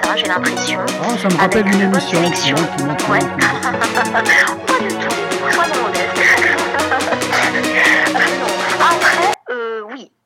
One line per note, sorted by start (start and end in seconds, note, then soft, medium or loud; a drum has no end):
0.00 1.50 B2 medium
0.00 3.38 F#3 medium
0.00 0.10 D#4 loud
0.00 3.38 A#4 medium
0.00 0.17 D#5 loud
0.00 1.50 D#5 medium
0.00 snare medium
0.00 closed hi-hat medium
0.00 riser medium
0.15 0.23 A#4 loud
0.25 0.34 D#4 medium
0.25 closed hi-hat medium
0.36 0.54 B3 loud
0.36 0.54 B4 medium
0.36 0.41 B4 medium
0.36 0.54 C#5 medium
0.36 0.54 D#5 medium
0.36 0.54 B5 loud
0.46 0.52 D#4 medium
0.46 snare medium
0.46 closed hi-hat medium
0.57 0.75 B3 medium
0.57 0.75 B4 medium
0.57 0.75 C#5 medium
0.57 0.75 D#5 medium
0.57 0.62 D#5 medium
0.57 0.76 F#5 loud
0.57 0.75 A#5 loud
0.67 0.73 D#4 medium
0.67 closed hi-hat medium
0.78 0.89 B3 medium
0.78 0.81 A#4 medium
0.78 0.89 B4 medium
0.78 0.89 C#5 medium
0.78 0.89 D#5 medium
0.78 0.89 B5 medium
0.88 0.92 D#4 medium
0.88 1.64 D#5 medium
0.88 snare medium
0.88 closed hi-hat medium
0.99 1.07 B4 loud
1.09 1.18 D#4 medium
1.09 closed hi-hat medium
1.20 1.29 D#5 medium
1.30 1.36 D#4 medium
1.30 snare medium
1.30 closed hi-hat medium
1.41 1.70 F#4 medium
1.41 1.47 A#4 medium
1.41 1.70 C#5 medium
1.41 1.70 F5 medium
1.41 1.70 G#5 medium
1.41 1.70 A#5 medium
1.52 3.40 F#2 medium
1.52 1.57 F4 medium
1.52 3.40 C#5 medium
1.52 closed hi-hat medium
1.62 1.68 C#5 medium
1.73 1.79 F4 loud
1.73 2.87 F#4 medium
1.73 2.87 C#5 medium
1.73 2.87 F5 medium
1.73 1.86 F#5 loud
1.73 2.87 G#5 medium
1.73 2.87 A#5 medium
1.73 snare medium
1.73 closed hi-hat medium
1.84 1.92 A#4 loud
1.94 2.03 F4 medium
1.94 closed hi-hat medium
2.05 2.10 C#5 medium
2.15 2.21 F4 medium
2.15 snare medium
2.15 closed hi-hat medium
2.26 2.31 F5 medium
2.26 2.45 A#5 loud
2.36 2.42 F4 medium
2.36 closed hi-hat medium
2.47 2.50 A#4 medium
2.57 2.61 F4 medium
2.57 3.34 F#5 loud
2.57 snare medium
2.57 closed hi-hat medium
2.68 2.76 C#5 loud
2.78 2.87 F4 medium
2.78 closed hi-hat medium
2.89 3.18 F#4 medium
2.89 3.18 C#5 medium
2.89 3.18 F5 medium
2.89 2.97 F5 medium
2.89 3.18 G#5 medium
2.89 3.18 A#5 medium
3.00 3.05 F4 medium
3.00 snare medium
3.00 closed hi-hat medium
3.10 3.16 A#4 medium
3.20 3.26 F4 medium
3.20 3.32 F#4 medium
3.20 3.32 C#5 medium
3.20 3.32 F5 medium
3.20 3.32 G#5 medium
3.20 3.32 A#5 medium
3.20 closed hi-hat medium
3.31 3.37 C#5 medium
3.42 5.09 A2 medium
3.42 5.09 E3 medium
3.42 3.48 E4 medium
3.42 5.09 G#4 medium
3.42 5.09 C#5 medium
3.42 3.55 G#5 loud
3.42 snare medium
3.42 closed hi-hat medium
3.53 3.61 A4 loud
3.63 3.72 E4 medium
3.63 closed hi-hat medium
3.73 3.92 A3 medium
3.73 3.92 A4 medium
3.73 3.92 B4 medium
3.73 3.92 C#5 medium
3.73 3.79 C#5 medium
3.73 3.92 A5 loud
3.84 3.90 E4 medium
3.84 snare medium
3.84 closed hi-hat medium
3.95 4.13 A3 medium
3.95 4.13 A4 medium
3.95 4.13 B4 medium
3.95 4.13 C#5 medium
3.95 4.00 E5 medium
3.95 4.13 G#5 loud
3.95 4.14 A5 loud
4.05 4.11 E4 medium
4.05 closed hi-hat medium
4.16 4.27 A3 medium
4.16 4.27 A4 medium
4.16 4.19 A4 medium
4.16 4.27 B4 medium
4.16 4.27 C#5 medium
4.16 4.27 A5 medium
4.26 4.30 E4 medium
4.26 5.02 G#5 loud
4.26 snare medium
4.26 closed hi-hat medium
4.37 4.45 C#5 loud
4.47 4.56 E4 medium
4.47 closed hi-hat medium
4.58 4.67 E5 medium
4.68 4.74 E4 medium
4.68 snare medium
4.68 closed hi-hat medium
4.79 5.08 A3 medium
4.79 5.08 A4 medium
4.79 4.85 A4 medium
4.79 5.08 B4 medium
4.79 5.08 C#5 medium
4.79 5.08 F#5 medium
4.90 4.95 E4 medium
4.90 closed hi-hat medium
5.00 5.06 C#5 medium
5.11 6.78 F#2 medium
5.11 8.25 F#3 medium
5.11 5.17 F4 loud
5.11 6.25 F#4 medium
5.11 9.34 A#4 medium
5.11 6.25 C#5 medium
5.11 5.24 F5 loud
5.11 6.25 F5 medium
5.11 6.78 F5 medium
5.11 6.25 G#5 medium
5.11 6.25 A#5 medium
5.11 snare medium
5.11 closed hi-hat medium
5.22 5.30 A#4 loud
5.32 5.41 F4 medium
5.32 snare medium
5.32 closed hi-hat medium
5.43 5.48 C#5 medium
5.53 5.59 F4 medium
5.53 snare medium
5.53 closed hi-hat medium
5.64 5.69 F5 medium
5.64 5.83 G#5 loud
5.74 5.80 F4 medium
5.74 snare medium
5.74 closed hi-hat medium
5.85 5.88 A#4 medium
5.95 5.99 F4 medium
5.95 6.71 F5 medium
5.95 snare medium
5.95 closed hi-hat medium
6.06 6.14 C#5 loud
6.16 6.25 F4 medium
6.16 snare medium
6.16 closed hi-hat medium
6.27 6.56 F#4 medium
6.27 6.56 C#5 medium
6.27 6.56 F5 medium
6.27 6.36 F5 medium
6.27 6.56 G#5 medium
6.27 6.56 A#5 medium
6.37 6.43 F4 medium
6.37 snare medium
6.37 closed hi-hat medium
6.48 6.54 A#4 medium
6.59 6.65 F4 medium
6.59 6.70 F#4 medium
6.59 6.70 C#5 medium
6.59 6.70 F5 medium
6.59 6.70 G#5 medium
6.59 6.70 A#5 loud
6.59 snare medium
6.59 closed hi-hat medium
6.70 6.73 A#4 medium
6.80 8.26 B2 medium
6.80 6.86 D#4 loud
6.80 6.93 D#5 loud
6.80 8.26 D#5 medium
6.80 snare medium
6.80 closed hi-hat medium
6.91 6.99 A#4 loud
7.01 7.10 D#4 medium
7.01 snare medium
7.01 closed hi-hat medium
7.12 7.30 B3 medium
7.12 7.30 B4 medium
7.12 7.17 B4 medium
7.12 7.30 C#5 medium
7.12 7.30 D#5 medium
7.12 7.30 B5 loud
7.22 7.28 D#4 medium
7.22 snare medium
7.22 closed hi-hat medium
7.33 7.51 B3 medium
7.33 7.51 B4 medium
7.33 7.51 C#5 medium
7.33 7.51 D#5 medium
7.33 7.38 D#5 medium
7.33 7.52 F#5 loud
7.33 7.51 A#5 loud
7.43 7.49 D#4 medium
7.43 snare medium
7.43 closed hi-hat medium
7.54 7.65 B3 medium
7.54 7.57 A#4 medium
7.54 7.65 B4 medium
7.54 7.65 C#5 medium
7.54 7.65 D#5 medium
7.54 7.65 B5 medium
7.64 7.68 D#4 medium
7.64 8.40 D#5 medium
7.64 snare medium
7.64 closed hi-hat medium
7.75 7.83 B4 loud
7.85 7.94 D#4 medium
7.85 snare medium
7.85 closed hi-hat medium
7.96 8.05 D#5 medium
8.07 8.12 D#4 medium
8.07 snare medium
8.07 closed hi-hat medium
8.17 8.46 F#4 medium
8.17 8.23 A#4 medium
8.17 8.46 C#5 medium
8.17 8.46 F5 medium
8.17 8.46 G#5 medium
8.17 8.46 A#5 loud
8.28 9.34 F#2 medium
8.28 9.34 F#3 medium
8.28 8.33 F4 medium
8.28 9.34 F5 medium
8.28 snare medium
8.28 closed hi-hat medium
8.39 8.42 A#4 medium
8.49 8.55 F4 loud
8.49 9.34 F#4 medium
8.49 9.34 C#5 medium
8.49 9.34 F5 medium
8.49 9.34 G#5 medium
8.49 8.62 A#5 loud
8.49 9.34 A#5 loud
8.49 snare loud
8.49 closed hi-hat medium
8.60 8.68 A#4 loud
8.60 snare medium
8.70 8.79 F4 medium
8.70 snare medium
8.70 closed hi-hat medium
8.81 8.86 C#5 medium
8.81 snare medium
8.91 8.97 F4 medium
8.91 snare loud
8.91 closed hi-hat medium
9.02 9.07 F5 medium
9.02 9.21 C#6 loud
9.02 snare medium
9.12 9.18 F4 medium
9.12 snare medium
9.12 closed hi-hat medium
9.23 9.26 A#4 medium
9.23 snare medium